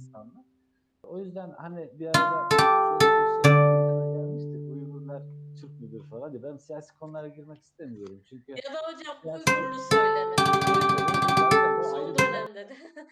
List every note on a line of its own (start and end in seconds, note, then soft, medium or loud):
2.14 4.67 F4 medium
2.51 3.00 A4 medium
2.58 4.94 G4 medium
3.00 5.20 A4 medium
3.44 6.11 D3 medium
3.44 7.99 D5 medium
9.47 11.45 C5 medium
9.91 11.51 A4 medium
10.38 10.45 G4 medium
10.45 10.53 G4 soft
10.53 10.61 G4 soft
10.61 10.66 G4 soft
10.67 10.74 G4 soft
10.74 10.81 G4 soft
10.81 10.89 G4 soft
10.89 10.97 G4 soft
10.98 11.07 G4 soft
11.08 11.14 G4 soft
11.14 11.21 G4 soft
11.22 11.28 G4 soft
11.28 11.36 G4 soft
11.37 12.46 G4 soft
11.51 12.46 A4 medium
12.18 12.46 C5 medium